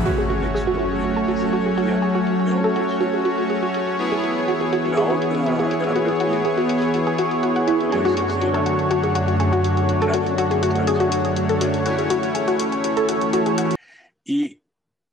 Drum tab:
CC |x---------------|----------------|----------------|----------------|
HH |xxxxxxxxxxxxxxxx|xxxxxxxxxxxxxxxx|xxxxxxxxxxxxxxxx|xxxxxxxxxxxxxxxx|

CC |----------------|----------------|----------------|
HH |xxxxxxxxxxxxxxxx|xxxxxxxxxxxxxxxx|xxxxxxxxxxxxxxxx|